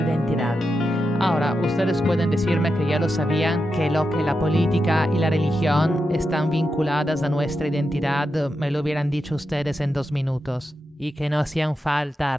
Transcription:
Already playing: A#2 F3 G#3 A#3 C#4 F4 G#4
0.39 B3
0.61 C#4
0.80 F4
1.22 C#4
1.44 F4 C#5
1.64 C#4 F4 A#4
1.87 G#4
2.03 G#2 F#3 G#3 B3 D#4
2.07 G#4
2.47 G#3 B4
2.89 F#4
3.30 D#4
3.72 F#4
4.14 B4
4.53 G#2 F#3 B3 F#4
4.58 G#4
4.97 B4
5.38 F#4
5.71 D#3
5.76 D#3 C#4
5.80 D#3 F#3 C#4 F4 A#4 F5
5.86 C#4 F#4
5.90 F4

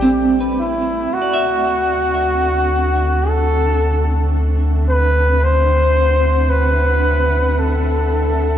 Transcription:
Already playing: A1 G3 A3 C4 D4 G4 A4 A5
0.02 C4
0.41 B4
0.60 E4
1.14 D2 D4 F#4
1.22 D5
1.34 E5
2.54 E5
3.28 A4
3.91 F#5
4.89 B4
5.43 C5
6.49 B4
7.59 A4

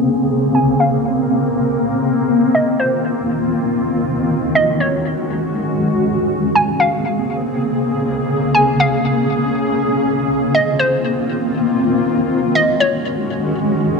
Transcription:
Already playing: C#3 A#3 C4
0.05 A#4
0.55 G#5
0.80 F5
2.05 D#3 F4
2.55 D#5
2.80 C5
4.05 G#3 C#4 F#4
4.55 D#5
4.80 C#5
6.05 C#3 A#3 C4 G#4
6.55 G#5
6.80 F5
8.05 C#4
8.55 G#5
8.80 F5
10.05 D#3 A#3 C4 F4
10.55 D#5
10.79 C5
12.05 D#3 G#3 C#4 F#4
12.55 D#5
12.80 C#5

